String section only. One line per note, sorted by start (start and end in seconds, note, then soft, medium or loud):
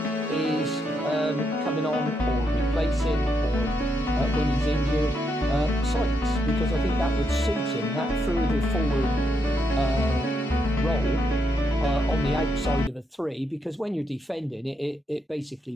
0.00 2.16 E3 medium
0.00 2.16 A3 medium
0.00 2.16 G#4 medium
0.00 2.16 C#5 medium
2.20 6.45 D3 medium
2.20 12.87 A3 medium
2.20 6.45 B3 medium
2.20 6.45 F#4 medium
6.49 12.87 C#3 medium
6.49 10.73 G#3 medium
6.49 8.61 E4 medium
8.62 10.74 F#4 medium
10.77 12.87 F#3 medium
10.77 12.87 E4 medium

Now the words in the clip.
is um, coming on or replacing or uh, when he's injured, uh, Sykes, because I think that would suit him, that further forward uh, role uh, on the outside of a three, because when you're defending, it, it, it basically